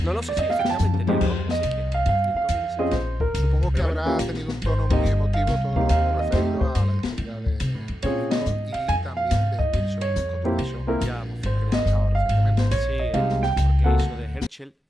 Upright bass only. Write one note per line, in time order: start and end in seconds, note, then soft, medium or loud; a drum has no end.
0.00 0.36 E2 loud
0.37 0.78 F2 medium
0.80 1.21 F#2 medium
1.21 1.63 F2 medium
1.64 2.06 C2 medium
2.06 2.33 G2 medium
2.34 muted upright bass stroke soft
2.49 2.91 F2 medium
2.92 3.33 A#1 medium
3.34 3.76 C#2 medium
3.77 4.19 D#2 medium
4.19 4.61 A#1 medium
4.62 5.04 G#1 medium
5.05 5.46 G1 medium
5.47 5.89 C2 medium
5.90 6.31 D#2 medium
6.33 6.59 F2 medium
6.61 muted upright bass stroke soft
6.75 7.02 G2 medium
7.04 muted upright bass stroke soft
7.18 7.59 A2 medium
7.60 7.75 C3 medium
7.75 7.88 A2 soft
7.89 8.02 F2 medium
8.03 8.45 A#2 medium
8.46 8.72 G#2 medium
8.74 muted upright bass stroke soft
8.89 9.30 F2 medium
9.31 9.73 G#2 medium
9.74 10.15 G2 medium
10.16 10.58 F2 medium
10.59 11.00 C2 medium
11.01 11.43 A#1 medium
11.44 11.85 G#1 medium
11.86 12.27 G1 medium
12.29 12.70 G#1 medium
12.71 13.13 A#1 medium
13.13 13.55 C2 medium
13.56 13.98 C#2 medium
13.99 14.40 D2 medium
14.42 14.47 F#2 medium